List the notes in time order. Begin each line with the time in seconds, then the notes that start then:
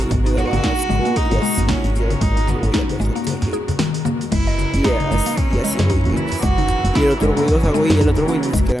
Already playing: B2 G#3 F#4 A#4
0.00 open hi-hat, shaker
0.11 G#1 G#3, kick, open hi-hat, low conga, shaker
0.26 D#4, open hi-hat
0.37 F#4, snare, udu, shaker
0.53 G#1, open hi-hat, low conga, shaker
0.63 D#4, kick, snare, open hi-hat, shaker
0.79 open hi-hat
0.89 G#1 G#3, low conga, shaker
1.05 A#3, open hi-hat, shaker
1.16 D#4, kick, open hi-hat, shaker
1.31 G#1, open hi-hat, low conga
1.42 G#3, shaker
1.58 G#1, open hi-hat, udu, shaker
1.68 C#4 D#4, kick, snare, open hi-hat, low conga, shaker
1.84 G#1, open hi-hat
1.95 C#4, shaker
2.10 open hi-hat, low conga, shaker
2.21 G#1 G#3 D#4, kick, open hi-hat, shaker
2.37 D#4, open hi-hat
2.47 B3, snare, low conga, udu, shaker
2.63 G#1, open hi-hat, shaker
2.74 D#4, kick, snare, open hi-hat, shaker
2.89 open hi-hat, low conga
3.00 G#1 G#3, shaker
3.15 A#3, open hi-hat, shaker
3.27 open hi-hat, low conga, shaker
3.42 snare, open hi-hat, udu
3.53 G#4, shaker
3.68 open hi-hat, low conga, udu, shaker
3.79 D#3, snare, open hi-hat, shaker
3.94 open hi-hat
4.05 A#3, low conga, shaker
4.21 open hi-hat, shaker
4.32 F#1 C#3 E3 F#3 G#3 E4 A#4, kick, open hi-hat, crash, shaker
4.47 D#5, open hi-hat
4.58 low conga, shaker
4.74 F#1, open hi-hat, shaker
4.84 D#4, kick, snare, open hi-hat, shaker
5.00 open hi-hat, low conga
5.11 F#1 G#3, shaker
5.26 A#3, open hi-hat, shaker
5.37 C#4, kick, open hi-hat, low conga, shaker
5.53 F#1, open hi-hat
5.64 G#3, shaker
5.79 F#2, snare, open hi-hat, low conga, shaker
5.90 D#4, kick, open hi-hat, shaker
6.04 E1 E3 A#3 C#4 F#4, open hi-hat, udu
6.16 E4, low conga, shaker
6.32 open hi-hat, udu, shaker
6.42 F#1 G#3 F#4, kick, open hi-hat, shaker
6.58 D#4, open hi-hat, low conga
6.69 udu, shaker
6.84 F#1, open hi-hat, shaker
6.95 D#4 E4, kick, snare, open hi-hat, low conga, shaker
7.11 open hi-hat
7.21 F#1 G#3 C#4, shaker
7.37 A#3, open hi-hat, low conga, shaker
7.48 kick, open hi-hat, shaker
7.63 F#1, open hi-hat
7.74 G#3, low conga, shaker
7.90 F#2, snare, open hi-hat, shaker
8.00 D#4, kick, open hi-hat, shaker
8.16 E1, open hi-hat, low conga
8.25 E3 A#3 C#4 F#4, shaker
8.43 open hi-hat, shaker
8.53 F#1 G#3, kick, open hi-hat, low conga, shaker
8.68 D#4, open hi-hat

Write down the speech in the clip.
y me daba asco y así. Y era como que, güey, aléjate, rip. Y así, güey, X. Y el otro güey, o sea, güey, el otro güey ni siquiera